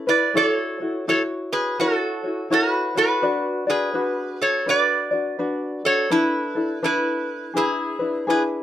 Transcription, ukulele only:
0.07 0.34 E4 soft
0.07 0.34 B4 medium
0.34 0.80 E4 medium
0.34 0.80 F#4 medium
0.34 0.80 A4 medium
0.34 0.79 C#5 medium
0.80 1.06 E4 soft
0.80 1.07 F#4 soft
0.80 1.07 C#5 medium
1.08 1.79 E4 medium
1.08 1.80 F#4 medium
1.08 1.80 C#5 medium
1.79 2.25 E4 medium
1.79 2.24 F#4 medium
1.79 2.24 A4 medium
1.79 2.23 C#5 medium
2.24 2.49 E4 soft
2.24 2.50 F#4 soft
2.24 2.50 C#5 medium
2.50 2.96 E4 medium
2.50 2.95 F#4 medium
2.50 2.96 A4 medium
2.50 2.94 C#5 medium
2.95 3.22 E4 soft
2.95 3.22 F#4 soft
2.95 3.22 C#5 medium
3.22 3.67 D4 medium
3.22 3.66 F#4 medium
3.22 3.68 B4 medium
3.22 3.66 D5 medium
3.67 3.94 D4 soft
3.67 3.93 F#4 soft
3.67 3.93 D5 medium
3.94 4.67 D4 medium
3.94 4.66 F#4 medium
3.94 4.66 B4 medium
4.66 5.12 D4 medium
4.66 5.11 F#4 medium
4.66 5.12 B4 medium
4.66 5.10 D5 medium
5.11 5.38 D4 soft
5.11 5.38 F#4 soft
5.11 5.39 D5 medium
5.39 5.84 D4 medium
5.39 5.84 F#4 medium
5.39 5.84 B4 medium
5.39 5.84 D5 medium
5.85 6.09 D4 soft
5.85 6.11 F#4 medium
6.10 6.56 D4 medium
6.10 6.55 E4 medium
6.10 6.54 A4 medium
6.10 6.55 B4 medium
6.55 6.81 D4 soft
6.55 6.82 E4 soft
6.55 6.82 A4 soft
6.83 7.54 D4 medium
6.83 7.54 E4 medium
6.83 7.53 A4 medium
6.83 7.55 B4 medium
7.54 8.00 D4 medium
7.54 7.99 E4 medium
7.54 7.99 G#4 medium
7.54 7.98 B4 medium
7.99 8.27 D4 soft
7.99 8.27 E4 soft
7.99 8.27 B4 soft
8.27 8.63 D4 medium
8.27 8.63 E4 medium
8.27 8.63 G#4 medium
8.27 8.63 B4 medium

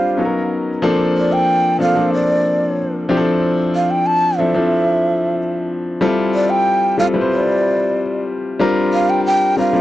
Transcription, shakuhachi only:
0.00 0.51 F5 medium
1.17 1.34 D5 medium
1.33 1.81 G5 loud
1.81 2.11 F5 medium
2.13 3.06 D5 loud
3.75 3.92 F5 medium
3.91 4.08 G5 loud
4.06 4.40 A5 loud
4.38 5.68 E5 loud
6.35 6.51 D5 loud
6.50 6.98 G5 loud
6.99 7.06 F5 loud
7.32 8.25 D5 medium
8.94 9.11 F5 loud
9.10 9.25 G5 medium
9.26 9.56 G5 loud
9.59 9.81 F5 loud

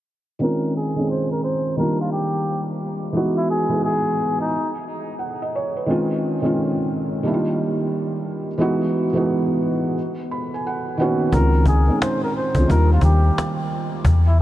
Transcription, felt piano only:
0.39 0.88 D#3 medium
0.39 0.88 G#3 medium
0.39 0.89 C4 medium
0.39 0.89 C#4 medium
0.39 0.90 F4 medium
0.96 1.75 D#3 medium
0.96 1.78 G#3 medium
0.96 1.78 C4 medium
0.96 1.79 C#4 medium
1.00 1.79 G#4 medium
1.76 3.01 D#3 medium
1.76 3.01 G3 medium
1.76 3.02 A#3 medium
1.76 3.02 D4 medium
1.81 3.03 F4 medium
3.12 3.61 E3 medium
3.12 3.61 G#3 medium
3.12 3.62 B3 medium
3.12 3.62 D#4 medium
3.17 3.63 F#4 medium
3.69 4.50 E3 medium
3.69 4.51 G#3 medium
3.69 4.51 B3 medium
3.69 4.51 D#4 medium
3.69 4.52 G#4 medium
5.19 5.39 F#5 medium
5.42 5.53 D#5 medium
5.55 5.75 C#5 medium
5.76 6.08 B4 medium
5.86 6.34 D#3 medium
5.86 6.35 G#3 medium
5.86 6.35 C4 medium
5.86 6.36 C#4 medium
5.90 6.36 F4 loud
6.42 7.22 D#3 medium
6.42 7.24 G#3 medium
6.42 7.24 C4 medium
6.42 7.25 C#4 medium
6.46 7.25 F4 medium
7.23 8.47 D#3 medium
7.23 8.47 G3 medium
7.23 8.48 A#3 medium
7.23 8.48 D4 medium
7.28 7.34 E4 medium
7.34 8.52 F4 medium
8.58 9.06 E3 medium
8.58 9.07 G#3 medium
8.58 9.07 B3 medium
8.58 9.07 D#4 medium
8.58 9.08 F#4 loud
9.13 9.95 E3 medium
9.13 9.95 G#3 medium
9.13 9.96 B3 medium
9.13 9.96 D#4 medium
9.13 9.97 F#4 medium
10.31 10.51 B5 medium
10.54 10.65 G#5 medium
10.66 10.97 F#5 medium
10.97 11.29 D#3 medium
10.97 11.29 A#3 medium
10.97 11.30 B3 medium
10.97 11.30 C#4 medium
10.97 11.31 F#5 medium
11.02 11.31 F#4 loud
11.32 11.80 D#3 medium
11.32 11.80 G#3 medium
11.32 11.81 C4 medium
11.32 11.81 C#4 medium
11.36 11.82 F4 medium
11.87 12.45 D#3 medium
11.87 12.46 G#3 medium
11.87 12.46 C4 medium
11.87 12.46 C#4 medium
11.87 12.47 D#4 medium
12.56 12.67 D#3 medium
12.56 12.69 G#3 medium
12.56 12.69 C4 medium
12.56 12.70 C#4 medium
12.56 12.70 F4 medium
12.68 13.92 D#3 medium
12.68 13.92 G3 medium
12.68 13.93 A#3 medium
12.68 13.93 D4 medium
12.68 13.94 F4 medium

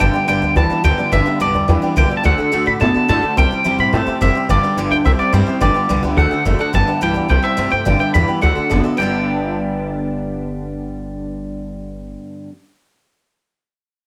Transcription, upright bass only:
0.01 0.11 G1 medium
0.28 0.39 G1 loud
0.42 0.52 D2 medium
0.56 0.66 D2 loud
0.70 muted upright bass stroke medium
0.84 0.95 D2 medium
1.12 1.22 G1 medium
1.41 1.51 C2 medium
1.55 1.65 E2 loud
1.68 1.79 E2 medium
1.97 2.07 C2 medium
2.11 muted upright bass stroke medium
2.25 2.35 D2 medium
2.39 muted upright bass stroke medium
2.53 2.63 D2 medium
2.67 2.77 A2 loud
2.81 2.92 A2 medium
2.96 muted upright bass stroke medium
3.10 3.20 A2 medium
3.23 muted upright bass stroke medium
3.38 3.48 C2 medium
3.65 3.75 E2 medium
3.79 3.89 A2 loud
3.93 4.03 A2 loud
4.07 muted upright bass stroke medium
4.21 4.32 F#1 medium
4.49 4.59 G1 medium
4.77 4.87 G1 loud
4.91 5.01 D2 medium
5.06 5.16 C2 loud
5.19 muted upright bass stroke medium
5.33 5.44 G2 medium
5.48 muted upright bass stroke medium
5.61 5.71 G1 medium
5.90 6.00 C2 medium
6.04 6.14 C#2 medium
6.17 6.27 D2 medium
6.31 muted upright bass stroke medium
6.46 6.56 F#1 medium
6.74 6.84 G1 medium
7.02 7.12 B1 medium
7.16 7.26 D2 medium
7.30 7.40 C2 medium
7.58 7.68 G2 medium
7.73 7.82 G2 medium
7.86 7.96 G1 medium
8.15 8.25 E2 medium
8.43 8.53 D2 medium
8.57 muted upright bass stroke medium
8.71 8.81 F#1 medium
8.99 12.15 G1 medium

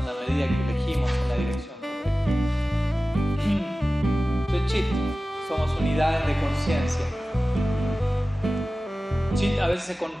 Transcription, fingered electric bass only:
0.28 0.52 E2 medium
0.51 0.91 C2 medium
0.95 1.57 C2 medium
2.06 2.25 G1 medium
2.27 2.67 B1 loud
2.72 3.11 A1 medium
3.15 3.55 G1 medium
3.82 4.01 D2 medium
4.03 4.43 B1 loud
4.48 5.10 B1 medium
5.57 5.77 E1 loud
5.79 6.19 G1 loud
6.24 6.64 F#1 medium
6.68 7.08 E1 medium
7.34 7.54 B1 medium
7.56 7.96 G1 loud
8.00 8.62 G1 medium
9.11 9.30 E1 medium
9.33 9.72 G1 loud

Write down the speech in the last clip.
en la medida que elegimos en la dirección correcta. Entonces, chit, somos unidades de conciencia. Chit a veces